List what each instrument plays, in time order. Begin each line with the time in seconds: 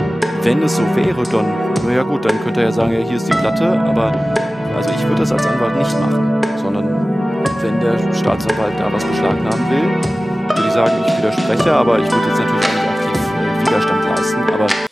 Already playing: analog synth pad E3 G3 F#4 A#4, tine electric piano E3 G3 A#3 A#4 C#5
0.00 kick
0.22 cross-stick, closed hi-hat
0.74 closed hi-hat
1.04 kick
1.25 closed hi-hat
1.76 kick, closed hi-hat
2.29 cross-stick, closed hi-hat
2.81 kick
3.31 808-style bass B1, tine electric piano D3 E3 A3 C#4 E5, analog synth pad D3 A3 E4 B4, kick, closed hi-hat
3.84 808-style bass D2
4.14 808-style bass B1, kick
4.36 cross-stick, closed hi-hat
4.66 808-style bass B2
4.88 closed hi-hat
5.17 808-style bass B1, kick
5.38 tine electric piano D5, closed hi-hat
5.90 closed hi-hat
6.43 cross-stick, closed hi-hat
6.93 tine electric piano E3 G3 A#3, analog synth pad E3 G3 F#4 A#4
7.45 808-style bass F#1, tine electric piano C#5, kick, closed hi-hat
8.27 808-style bass C#2, kick
8.49 cross-stick, closed hi-hat
9.00 tine electric piano E3 G3 A#3, closed hi-hat
9.31 808-style bass F#1, kick
9.52 closed hi-hat
10.03 808-style bass F#1, kick, closed hi-hat
10.50 clean electric guitar D#5
10.56 clean electric guitar E5, snare, closed hi-hat
10.86 snare
11.08 snare
11.38 snare
11.55 tine electric piano E3 A3 B3, analog synth pad A4 D5 G5 B5
11.59 808-style bass A1, tine electric piano D4 G4, clean electric guitar D5, kick, closed hi-hat
12.10 clean electric guitar B4, closed hi-hat
12.63 synth bell G5, clap, closed hi-hat
13.15 808-style bass A1, kick, closed hi-hat
13.65 clean electric guitar A4, closed hi-hat
14.17 closed hi-hat
14.48 cross-stick
14.70 clap, closed hi-hat